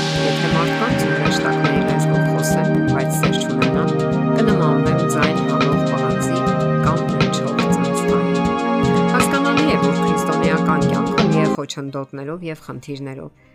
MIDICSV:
0, 0, Header, 1, 5, 480
1, 0, Start_track
1, 0, Tempo, 495868
1, 1461, Time_signature, 4, 2, 24, 8
1, 11180, End_track
2, 0, Start_track
2, 0, Title_t, "Analog synth pad"
2, 0, Program_c, 0, 89
2, 0, Note_on_c, 0, 51, 76
2, 0, Note_on_c, 0, 61, 68
2, 0, Note_on_c, 0, 79, 83
2, 1443, Note_off_c, 0, 61, 0
2, 1462, Note_on_c, 0, 63, 70
2, 3343, Note_off_c, 0, 51, 0
2, 3343, Note_off_c, 0, 79, 0
2, 3362, Note_off_c, 0, 63, 0
2, 3375, Note_on_c, 0, 75, 83
2, 3377, Note_on_c, 0, 48, 75
2, 3377, Note_on_c, 0, 58, 69
2, 5279, Note_off_c, 0, 58, 0
2, 5297, Note_on_c, 0, 60, 70
2, 7179, Note_off_c, 0, 75, 0
2, 7180, Note_off_c, 0, 48, 0
2, 7200, Note_off_c, 0, 60, 0
2, 7218, Note_on_c, 0, 68, 69
2, 7218, Note_on_c, 0, 73, 84
2, 7219, Note_on_c, 0, 58, 76
2, 10783, Note_off_c, 0, 73, 0
2, 10784, Note_off_c, 0, 58, 0
2, 10784, Note_off_c, 0, 68, 0
2, 10820, Note_on_c, 0, 72, 86
2, 10821, Note_on_c, 0, 56, 79
2, 10822, Note_on_c, 0, 67, 71
2, 11180, Note_off_c, 0, 56, 0
2, 11180, Note_off_c, 0, 67, 0
2, 11180, Note_off_c, 0, 72, 0
2, 11180, End_track
3, 0, Start_track
3, 0, Title_t, "Analog polysynth"
3, 0, Program_c, 1, 90
3, 0, Note_on_c, 1, 51, 74
3, 0, Note_on_c, 1, 58, 66
3, 0, Note_on_c, 1, 61, 68
3, 0, Note_on_c, 1, 67, 81
3, 3349, Note_off_c, 1, 51, 0
3, 3352, Note_off_c, 1, 58, 0
3, 3355, Note_off_c, 1, 61, 0
3, 3359, Note_off_c, 1, 67, 0
3, 3370, Note_on_c, 1, 51, 73
3, 3377, Note_on_c, 1, 58, 68
3, 3383, Note_on_c, 1, 60, 68
3, 3389, Note_on_c, 1, 67, 81
3, 7188, Note_off_c, 1, 51, 0
3, 7191, Note_off_c, 1, 58, 0
3, 7195, Note_off_c, 1, 60, 0
3, 7198, Note_off_c, 1, 67, 0
3, 7212, Note_on_c, 1, 53, 73
3, 7219, Note_on_c, 1, 58, 69
3, 7225, Note_on_c, 1, 61, 68
3, 7231, Note_on_c, 1, 68, 79
3, 10789, Note_off_c, 1, 53, 0
3, 10793, Note_off_c, 1, 58, 0
3, 10796, Note_off_c, 1, 61, 0
3, 10799, Note_off_c, 1, 68, 0
3, 10811, Note_on_c, 1, 51, 73
3, 10819, Note_on_c, 1, 56, 66
3, 10826, Note_on_c, 1, 60, 64
3, 10832, Note_on_c, 1, 67, 79
3, 11180, Note_off_c, 1, 51, 0
3, 11180, Note_off_c, 1, 56, 0
3, 11180, Note_off_c, 1, 60, 0
3, 11180, Note_off_c, 1, 67, 0
3, 11180, End_track
4, 0, Start_track
4, 0, Title_t, "Downlifter"
4, 0, Program_c, 2, 103
4, 0, Note_on_c, 2, 60, 65
4, 3381, Note_off_c, 2, 60, 0
4, 11180, End_track
5, 0, Start_track
5, 0, Title_t, "Drums"
5, 26, Note_on_c, 9, 69, 61
5, 123, Note_off_c, 9, 69, 0
5, 150, Note_on_c, 9, 63, 60
5, 154, Note_on_c, 9, 62, 64
5, 154, Note_on_c, 9, 69, 47
5, 247, Note_off_c, 9, 63, 0
5, 250, Note_off_c, 9, 62, 0
5, 251, Note_off_c, 9, 69, 0
5, 395, Note_on_c, 9, 69, 63
5, 492, Note_off_c, 9, 69, 0
5, 493, Note_on_c, 9, 63, 80
5, 508, Note_on_c, 9, 62, 49
5, 512, Note_on_c, 9, 69, 63
5, 590, Note_off_c, 9, 63, 0
5, 605, Note_off_c, 9, 62, 0
5, 608, Note_off_c, 9, 69, 0
5, 635, Note_on_c, 9, 69, 47
5, 732, Note_off_c, 9, 69, 0
5, 867, Note_on_c, 9, 63, 60
5, 870, Note_on_c, 9, 64, 66
5, 873, Note_on_c, 9, 69, 61
5, 963, Note_off_c, 9, 63, 0
5, 967, Note_off_c, 9, 64, 0
5, 970, Note_off_c, 9, 69, 0
5, 980, Note_on_c, 9, 62, 67
5, 987, Note_on_c, 9, 69, 55
5, 1077, Note_off_c, 9, 62, 0
5, 1084, Note_off_c, 9, 69, 0
5, 1112, Note_on_c, 9, 69, 46
5, 1209, Note_off_c, 9, 69, 0
5, 1213, Note_on_c, 9, 37, 49
5, 1224, Note_on_c, 9, 63, 85
5, 1310, Note_off_c, 9, 37, 0
5, 1320, Note_off_c, 9, 63, 0
5, 1347, Note_on_c, 9, 62, 49
5, 1352, Note_on_c, 9, 69, 66
5, 1444, Note_off_c, 9, 62, 0
5, 1448, Note_off_c, 9, 69, 0
5, 1469, Note_on_c, 9, 69, 60
5, 1565, Note_off_c, 9, 69, 0
5, 1589, Note_on_c, 9, 69, 45
5, 1591, Note_on_c, 9, 37, 51
5, 1686, Note_off_c, 9, 69, 0
5, 1688, Note_off_c, 9, 37, 0
5, 1705, Note_on_c, 9, 63, 93
5, 1801, Note_off_c, 9, 63, 0
5, 1823, Note_on_c, 9, 62, 64
5, 1829, Note_on_c, 9, 69, 60
5, 1919, Note_off_c, 9, 62, 0
5, 1926, Note_off_c, 9, 69, 0
5, 1946, Note_on_c, 9, 69, 54
5, 2043, Note_off_c, 9, 69, 0
5, 2067, Note_on_c, 9, 63, 53
5, 2072, Note_on_c, 9, 69, 44
5, 2164, Note_off_c, 9, 63, 0
5, 2169, Note_off_c, 9, 69, 0
5, 2182, Note_on_c, 9, 62, 48
5, 2278, Note_off_c, 9, 62, 0
5, 2307, Note_on_c, 9, 69, 63
5, 2404, Note_off_c, 9, 69, 0
5, 2427, Note_on_c, 9, 63, 86
5, 2432, Note_on_c, 9, 69, 56
5, 2523, Note_off_c, 9, 63, 0
5, 2528, Note_off_c, 9, 69, 0
5, 2555, Note_on_c, 9, 69, 43
5, 2651, Note_off_c, 9, 69, 0
5, 2658, Note_on_c, 9, 62, 64
5, 2755, Note_off_c, 9, 62, 0
5, 2783, Note_on_c, 9, 64, 73
5, 2791, Note_on_c, 9, 63, 53
5, 2791, Note_on_c, 9, 69, 65
5, 2880, Note_off_c, 9, 64, 0
5, 2888, Note_off_c, 9, 63, 0
5, 2888, Note_off_c, 9, 69, 0
5, 2901, Note_on_c, 9, 69, 62
5, 2997, Note_off_c, 9, 69, 0
5, 3030, Note_on_c, 9, 62, 48
5, 3035, Note_on_c, 9, 69, 46
5, 3127, Note_off_c, 9, 62, 0
5, 3129, Note_on_c, 9, 37, 53
5, 3132, Note_off_c, 9, 69, 0
5, 3144, Note_on_c, 9, 63, 84
5, 3226, Note_off_c, 9, 37, 0
5, 3241, Note_off_c, 9, 63, 0
5, 3270, Note_on_c, 9, 69, 66
5, 3366, Note_off_c, 9, 69, 0
5, 3378, Note_on_c, 9, 69, 55
5, 3475, Note_off_c, 9, 69, 0
5, 3504, Note_on_c, 9, 37, 53
5, 3507, Note_on_c, 9, 62, 69
5, 3512, Note_on_c, 9, 69, 46
5, 3601, Note_off_c, 9, 37, 0
5, 3604, Note_off_c, 9, 62, 0
5, 3609, Note_off_c, 9, 69, 0
5, 3620, Note_on_c, 9, 63, 87
5, 3716, Note_off_c, 9, 63, 0
5, 3753, Note_on_c, 9, 69, 64
5, 3850, Note_off_c, 9, 69, 0
5, 3866, Note_on_c, 9, 69, 60
5, 3867, Note_on_c, 9, 62, 42
5, 3963, Note_off_c, 9, 69, 0
5, 3964, Note_off_c, 9, 62, 0
5, 3983, Note_on_c, 9, 63, 56
5, 3991, Note_on_c, 9, 69, 45
5, 4080, Note_off_c, 9, 63, 0
5, 4088, Note_off_c, 9, 69, 0
5, 4237, Note_on_c, 9, 69, 69
5, 4334, Note_off_c, 9, 69, 0
5, 4340, Note_on_c, 9, 63, 91
5, 4344, Note_on_c, 9, 62, 63
5, 4352, Note_on_c, 9, 69, 59
5, 4437, Note_off_c, 9, 63, 0
5, 4441, Note_off_c, 9, 62, 0
5, 4449, Note_off_c, 9, 69, 0
5, 4471, Note_on_c, 9, 69, 42
5, 4568, Note_off_c, 9, 69, 0
5, 4700, Note_on_c, 9, 64, 71
5, 4702, Note_on_c, 9, 62, 48
5, 4707, Note_on_c, 9, 69, 69
5, 4711, Note_on_c, 9, 63, 55
5, 4796, Note_off_c, 9, 64, 0
5, 4799, Note_off_c, 9, 62, 0
5, 4804, Note_off_c, 9, 69, 0
5, 4807, Note_off_c, 9, 63, 0
5, 4827, Note_on_c, 9, 69, 60
5, 4924, Note_off_c, 9, 69, 0
5, 4949, Note_on_c, 9, 69, 41
5, 5046, Note_off_c, 9, 69, 0
5, 5056, Note_on_c, 9, 63, 87
5, 5058, Note_on_c, 9, 37, 60
5, 5153, Note_off_c, 9, 63, 0
5, 5155, Note_off_c, 9, 37, 0
5, 5186, Note_on_c, 9, 62, 67
5, 5195, Note_on_c, 9, 69, 61
5, 5283, Note_off_c, 9, 62, 0
5, 5292, Note_off_c, 9, 69, 0
5, 5308, Note_on_c, 9, 69, 59
5, 5404, Note_off_c, 9, 69, 0
5, 5427, Note_on_c, 9, 37, 56
5, 5431, Note_on_c, 9, 69, 39
5, 5524, Note_off_c, 9, 37, 0
5, 5528, Note_off_c, 9, 69, 0
5, 5537, Note_on_c, 9, 62, 47
5, 5545, Note_on_c, 9, 63, 88
5, 5634, Note_off_c, 9, 62, 0
5, 5642, Note_off_c, 9, 63, 0
5, 5677, Note_on_c, 9, 69, 64
5, 5774, Note_off_c, 9, 69, 0
5, 5782, Note_on_c, 9, 69, 54
5, 5879, Note_off_c, 9, 69, 0
5, 5905, Note_on_c, 9, 63, 59
5, 5907, Note_on_c, 9, 69, 41
5, 6002, Note_off_c, 9, 63, 0
5, 6003, Note_off_c, 9, 69, 0
5, 6026, Note_on_c, 9, 62, 57
5, 6123, Note_off_c, 9, 62, 0
5, 6155, Note_on_c, 9, 69, 68
5, 6252, Note_off_c, 9, 69, 0
5, 6259, Note_on_c, 9, 63, 85
5, 6262, Note_on_c, 9, 69, 65
5, 6356, Note_off_c, 9, 63, 0
5, 6359, Note_off_c, 9, 69, 0
5, 6389, Note_on_c, 9, 69, 41
5, 6393, Note_on_c, 9, 62, 46
5, 6486, Note_off_c, 9, 69, 0
5, 6490, Note_off_c, 9, 62, 0
5, 6627, Note_on_c, 9, 63, 52
5, 6628, Note_on_c, 9, 64, 61
5, 6640, Note_on_c, 9, 69, 69
5, 6724, Note_off_c, 9, 63, 0
5, 6725, Note_off_c, 9, 64, 0
5, 6736, Note_off_c, 9, 69, 0
5, 6742, Note_on_c, 9, 69, 54
5, 6839, Note_off_c, 9, 69, 0
5, 6860, Note_on_c, 9, 62, 66
5, 6871, Note_on_c, 9, 69, 41
5, 6957, Note_off_c, 9, 62, 0
5, 6968, Note_off_c, 9, 69, 0
5, 6975, Note_on_c, 9, 37, 59
5, 6984, Note_on_c, 9, 63, 89
5, 7072, Note_off_c, 9, 37, 0
5, 7080, Note_off_c, 9, 63, 0
5, 7117, Note_on_c, 9, 69, 68
5, 7214, Note_off_c, 9, 69, 0
5, 7233, Note_on_c, 9, 69, 60
5, 7329, Note_off_c, 9, 69, 0
5, 7344, Note_on_c, 9, 37, 55
5, 7349, Note_on_c, 9, 62, 47
5, 7354, Note_on_c, 9, 69, 46
5, 7441, Note_off_c, 9, 37, 0
5, 7446, Note_off_c, 9, 62, 0
5, 7451, Note_off_c, 9, 69, 0
5, 7454, Note_on_c, 9, 63, 77
5, 7550, Note_off_c, 9, 63, 0
5, 7590, Note_on_c, 9, 69, 67
5, 7687, Note_off_c, 9, 69, 0
5, 7709, Note_on_c, 9, 69, 65
5, 7806, Note_off_c, 9, 69, 0
5, 7825, Note_on_c, 9, 62, 69
5, 7826, Note_on_c, 9, 69, 47
5, 7828, Note_on_c, 9, 63, 60
5, 7922, Note_off_c, 9, 62, 0
5, 7922, Note_off_c, 9, 69, 0
5, 7924, Note_off_c, 9, 63, 0
5, 8082, Note_on_c, 9, 69, 74
5, 8178, Note_on_c, 9, 63, 76
5, 8179, Note_off_c, 9, 69, 0
5, 8179, Note_on_c, 9, 69, 57
5, 8182, Note_on_c, 9, 62, 43
5, 8275, Note_off_c, 9, 63, 0
5, 8276, Note_off_c, 9, 69, 0
5, 8278, Note_off_c, 9, 62, 0
5, 8311, Note_on_c, 9, 69, 46
5, 8408, Note_off_c, 9, 69, 0
5, 8548, Note_on_c, 9, 64, 66
5, 8549, Note_on_c, 9, 63, 60
5, 8559, Note_on_c, 9, 69, 69
5, 8645, Note_off_c, 9, 64, 0
5, 8646, Note_off_c, 9, 63, 0
5, 8656, Note_off_c, 9, 69, 0
5, 8658, Note_on_c, 9, 62, 64
5, 8673, Note_on_c, 9, 69, 59
5, 8755, Note_off_c, 9, 62, 0
5, 8770, Note_off_c, 9, 69, 0
5, 8794, Note_on_c, 9, 69, 49
5, 8890, Note_off_c, 9, 69, 0
5, 8903, Note_on_c, 9, 63, 80
5, 8904, Note_on_c, 9, 37, 61
5, 9000, Note_off_c, 9, 63, 0
5, 9001, Note_off_c, 9, 37, 0
5, 9027, Note_on_c, 9, 62, 45
5, 9038, Note_on_c, 9, 69, 65
5, 9124, Note_off_c, 9, 62, 0
5, 9135, Note_off_c, 9, 69, 0
5, 9146, Note_on_c, 9, 69, 68
5, 9243, Note_off_c, 9, 69, 0
5, 9266, Note_on_c, 9, 37, 56
5, 9277, Note_on_c, 9, 69, 49
5, 9363, Note_off_c, 9, 37, 0
5, 9374, Note_off_c, 9, 69, 0
5, 9384, Note_on_c, 9, 63, 82
5, 9481, Note_off_c, 9, 63, 0
5, 9510, Note_on_c, 9, 62, 69
5, 9517, Note_on_c, 9, 69, 74
5, 9607, Note_off_c, 9, 62, 0
5, 9614, Note_off_c, 9, 69, 0
5, 9630, Note_on_c, 9, 69, 56
5, 9727, Note_off_c, 9, 69, 0
5, 9751, Note_on_c, 9, 69, 48
5, 9758, Note_on_c, 9, 63, 53
5, 9848, Note_off_c, 9, 69, 0
5, 9854, Note_off_c, 9, 63, 0
5, 9861, Note_on_c, 9, 62, 42
5, 9958, Note_off_c, 9, 62, 0
5, 9991, Note_on_c, 9, 69, 65
5, 10088, Note_off_c, 9, 69, 0
5, 10102, Note_on_c, 9, 63, 82
5, 10102, Note_on_c, 9, 69, 62
5, 10199, Note_off_c, 9, 63, 0
5, 10199, Note_off_c, 9, 69, 0
5, 10229, Note_on_c, 9, 69, 45
5, 10325, Note_off_c, 9, 69, 0
5, 10345, Note_on_c, 9, 62, 62
5, 10442, Note_off_c, 9, 62, 0
5, 10469, Note_on_c, 9, 64, 69
5, 10471, Note_on_c, 9, 69, 75
5, 10474, Note_on_c, 9, 63, 57
5, 10566, Note_off_c, 9, 64, 0
5, 10568, Note_off_c, 9, 69, 0
5, 10571, Note_off_c, 9, 63, 0
5, 10587, Note_on_c, 9, 69, 57
5, 10684, Note_off_c, 9, 69, 0
5, 10710, Note_on_c, 9, 69, 43
5, 10713, Note_on_c, 9, 62, 47
5, 10807, Note_off_c, 9, 69, 0
5, 10810, Note_off_c, 9, 62, 0
5, 10821, Note_on_c, 9, 37, 64
5, 10826, Note_on_c, 9, 63, 77
5, 10918, Note_off_c, 9, 37, 0
5, 10923, Note_off_c, 9, 63, 0
5, 10955, Note_on_c, 9, 69, 71
5, 11052, Note_off_c, 9, 69, 0
5, 11080, Note_on_c, 9, 69, 61
5, 11176, Note_off_c, 9, 69, 0
5, 11180, End_track
0, 0, End_of_file